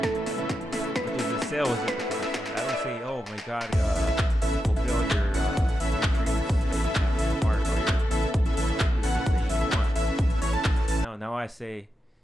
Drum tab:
CC |----------------|----------------|x---------------|----------------|
HH |xxoxxxoxxxoxx-o-|xxoxxxox--------|xxoxxxoxxxoxx-o-|xxoxxxoxxxoxx-ox|
CP |----------------|----------------|----x-------x---|----x-------x---|
SD |o-o-o-o-o-o-o-o-|oooooooo----oo-o|----------------|----------------|
BD |o---o---o---o---|o---o-----------|o---o---o---o---|o---o---o---o---|

CC |----------------|----------------|
HH |xxoxxxoxxxoxx-o-|xxoxxxoxxxoxxxo-|
CP |----x-------x---|----x-------x---|
SD |----------------|----------------|
BD |o---o---o---o---|o---o---o---o---|